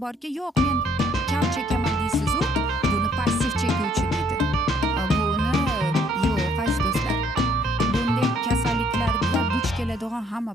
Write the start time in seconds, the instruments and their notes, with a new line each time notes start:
0.57 fingered electric bass F1, steel-string acoustic guitar C4, clean electric guitar D5, kick, snare
0.85 fingered electric bass F1, clean electric guitar C5
0.99 steel-string acoustic guitar A#3, clean electric guitar D5, snare
1.14 clean electric guitar C5, kick, snare
1.28 fingered electric bass F2, clean electric guitar A4
1.41 steel-string acoustic guitar C4, clean electric guitar F4, snare
1.56 clean electric guitar A4
1.70 fingered electric bass F1, steel-string acoustic guitar C4, kick
1.84 clean electric guitar A4, snare
2.13 fingered electric bass D2, steel-string acoustic guitar D4, muted clean electric guitar stroke, snare
2.27 clean electric guitar D5, kick
2.41 fingered electric bass C2, clean electric guitar C5, snare
2.55 steel-string acoustic guitar D#4, clean electric guitar A#4
2.69 clean electric guitar C5
2.83 fingered electric bass F1, steel-string acoustic guitar C4, clean electric guitar D5, kick, snare
3.12 fingered electric bass F1, clean electric guitar C5
3.27 steel-string acoustic guitar A#3, clean electric guitar D5, snare
3.40 clean electric guitar C5, kick, snare
3.55 fingered electric bass F2, clean electric guitar A4
3.69 steel-string acoustic guitar C4, clean electric guitar F4, snare
3.84 clean electric guitar A4
3.97 fingered electric bass F1, steel-string acoustic guitar C4, kick
4.11 clean electric guitar A4, snare
4.40 fingered electric bass D2, steel-string acoustic guitar D4, clean electric guitar C5
4.54 clean electric guitar D5, kick
4.68 fingered electric bass C2, clean electric guitar C5, snare
4.83 steel-string acoustic guitar D#4, clean electric guitar A#4
4.97 clean electric guitar C5
5.10 fingered electric bass D#2, steel-string acoustic guitar C4, clean electric guitar D#5, kick, snare
5.38 fingered electric bass D#2, clean electric guitar C5
5.53 steel-string acoustic guitar A#3, clean electric guitar D5, snare
5.67 clean electric guitar C5, kick, snare
5.80 fingered electric bass D#3, clean electric guitar A#4
5.94 steel-string acoustic guitar C4, clean electric guitar G4, snare
6.09 clean electric guitar A#4
6.23 fingered electric bass D#2, steel-string acoustic guitar C4, kick, snare
6.37 clean electric guitar A#4, snare
6.66 fingered electric bass C2, steel-string acoustic guitar D4, clean electric guitar C5, snare
6.80 clean electric guitar D5, kick
6.94 fingered electric bass A#1, clean electric guitar C5, snare
7.09 steel-string acoustic guitar D#4, clean electric guitar A#4
7.23 clean electric guitar C5
7.36 fingered electric bass A#1, steel-string acoustic guitar C4, clean electric guitar D5, kick, snare
7.64 fingered electric bass A#1, clean electric guitar C5
7.80 steel-string acoustic guitar A#3, clean electric guitar D5, snare
7.94 clean electric guitar C5, kick, snare
8.08 fingered electric bass A#2, clean electric guitar A4
8.22 steel-string acoustic guitar C4, clean electric guitar G4, snare
8.36 clean electric guitar A#4
8.50 fingered electric bass A#1, steel-string acoustic guitar C4, kick
8.65 clean electric guitar A#4, snare
8.93 fingered electric bass G1, clean electric guitar C5, muted steel-string acoustic guitar stroke
9.07 clean electric guitar D5, kick
9.21 fingered electric bass F2, clean electric guitar C5, snare
9.34 steel-string acoustic guitar D#4, clean electric guitar A#4
9.50 clean electric guitar C5
9.64 fingered electric bass F1, steel-string acoustic guitar F3, muted clean electric guitar stroke, kick, crash